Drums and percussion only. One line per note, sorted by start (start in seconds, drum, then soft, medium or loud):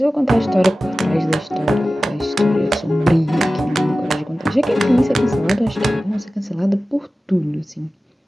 0.30 cajon bass medium
0.64 cajon slap medium
0.64 clap medium
0.81 cajon bass medium
0.99 clap medium
1.33 cajon slap medium
1.33 clap medium
1.68 cajon bass medium
2.03 cajon slap medium
2.03 clap medium
2.20 cajon bass medium
2.20 cajon slap soft
2.37 clap medium
2.55 cajon slap soft
2.72 cajon bass medium
2.72 cajon slap medium
2.72 clap medium
3.07 cajon bass medium
3.41 cajon slap medium
3.41 clap medium
3.59 cajon bass medium
3.76 clap medium
3.93 cajon slap soft
4.10 cajon slap medium
4.10 clap medium
4.46 cajon slap medium
4.63 cajon slap medium
4.81 clap medium
4.98 cajon bass medium
5.15 cajon bass medium
5.15 clap medium
5.32 cajon bass medium
5.49 cajon bass medium
5.49 clap medium
5.67 cajon bass medium
5.84 cajon bass medium
5.84 clap medium